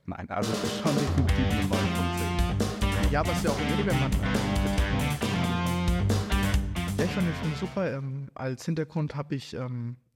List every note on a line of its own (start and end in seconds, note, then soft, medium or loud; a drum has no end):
0.42 snare medium
0.53 snare medium
0.64 snare medium
0.86 snare medium
0.97 snare medium
1.07 mid tom medium
1.18 mid tom medium
1.28 1.49 G1 medium
1.28 1.50 G2 medium
1.28 kick loud
1.28 closed hi-hat medium
1.50 1.61 D2 medium
1.50 1.61 D3 medium
1.50 closed hi-hat medium
1.61 muted overdriven electric guitar stroke medium
1.61 muted fingered electric bass stroke soft
1.61 muted distorted electric guitar stroke soft
1.61 closed hi-hat medium
1.73 1.83 G2 medium
1.73 1.83 G3 loud
1.73 snare loud
1.73 closed hi-hat medium
1.83 2.45 F2 medium
1.83 2.49 F3 medium
1.95 closed hi-hat medium
2.17 closed hi-hat medium
2.39 kick medium
2.39 closed hi-hat medium
2.49 2.70 G1 medium
2.49 2.67 G2 medium
2.60 snare loud
2.60 closed hi-hat medium
2.81 2.92 G2 medium
2.81 2.93 G3 loud
2.81 kick medium
2.81 closed hi-hat medium
2.92 3.03 G1 medium
2.92 3.02 G2 loud
2.92 closed hi-hat medium
2.96 3.05 G2 medium
3.03 3.24 G1 medium
3.03 3.21 G2 medium
3.03 kick loud
3.03 closed hi-hat medium
3.07 3.23 G2 medium
3.25 3.36 F2 medium
3.25 3.36 F3 loud
3.25 closed hi-hat medium
3.36 3.57 G1 medium
3.36 3.54 G2 medium
3.36 closed hi-hat medium
3.47 snare loud
3.47 closed hi-hat medium
3.58 3.79 D2 loud
3.58 3.80 D3 medium
3.69 closed hi-hat medium
3.79 3.91 G1 medium
3.79 3.91 G2 medium
3.90 4.02 C2 medium
3.90 4.01 C3 medium
3.90 closed hi-hat medium
4.01 4.12 G1 medium
4.01 4.11 G2 medium
4.12 4.23 G1 medium
4.12 4.22 G2 medium
4.12 kick medium
4.12 closed hi-hat medium
4.23 4.76 G1 medium
4.23 4.76 G2 loud
4.34 snare loud
4.34 closed hi-hat medium
4.56 kick medium
4.56 closed hi-hat medium
4.67 closed hi-hat medium
4.77 4.99 G1 medium
4.77 5.00 G2 loud
4.77 kick loud
4.77 closed hi-hat medium
4.99 5.11 D2 medium
4.99 5.11 D3 loud
4.99 closed hi-hat medium
5.10 muted overdriven electric guitar stroke medium
5.10 muted fingered electric bass stroke soft
5.10 muted distorted electric guitar stroke medium
5.10 closed hi-hat medium
5.22 5.33 G2 medium
5.22 5.33 G3 loud
5.22 snare loud
5.22 closed hi-hat medium
5.33 5.96 F2 loud
5.33 5.99 F3 medium
5.44 closed hi-hat medium
5.66 closed hi-hat medium
5.88 kick medium
5.88 closed hi-hat medium
5.99 6.20 G1 medium
5.99 6.17 G2 medium
6.09 snare loud
6.09 closed hi-hat medium
6.31 6.42 G2 medium
6.31 6.42 G3 loud
6.31 kick medium
6.31 closed hi-hat medium
6.43 6.53 G1 medium
6.43 6.52 G2 loud
6.43 closed hi-hat medium
6.53 6.75 G1 medium
6.53 6.71 G2 medium
6.53 kick loud
6.53 closed hi-hat medium
6.76 6.87 F2 medium
6.76 6.87 F3 medium
6.76 closed hi-hat medium
6.87 7.08 G1 medium
6.87 7.05 G2 medium
6.87 closed hi-hat medium
6.98 snare loud
6.98 closed hi-hat medium
7.08 7.20 D2 medium
7.08 7.19 D3 medium
7.20 7.41 F1 medium
7.20 7.41 F2 loud
7.20 closed hi-hat medium
7.41 7.62 D2 medium
7.41 7.63 D3 medium
7.41 snare medium
7.63 7.74 C2 medium
7.63 7.74 C3 loud
7.63 snare medium
7.74 7.85 G1 medium
7.74 7.85 G2 loud
7.85 8.06 A#1 medium
7.85 8.07 A#2 medium
7.85 snare medium
7.98 snare medium
8.07 8.17 G1 medium
8.07 8.18 G2 loud
8.07 snare medium
8.17 8.26 C#2 medium
8.17 8.26 C#3 medium
8.17 snare medium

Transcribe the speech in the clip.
Nein, also schon definitiv eine 9 von 10. Muss ja, was ja auch okay, wenn man ähm, Kritik mit einem Film hat. Ich meine, ja, ich fand den Film super. Ähm, als Hintergrund habe ich ähm,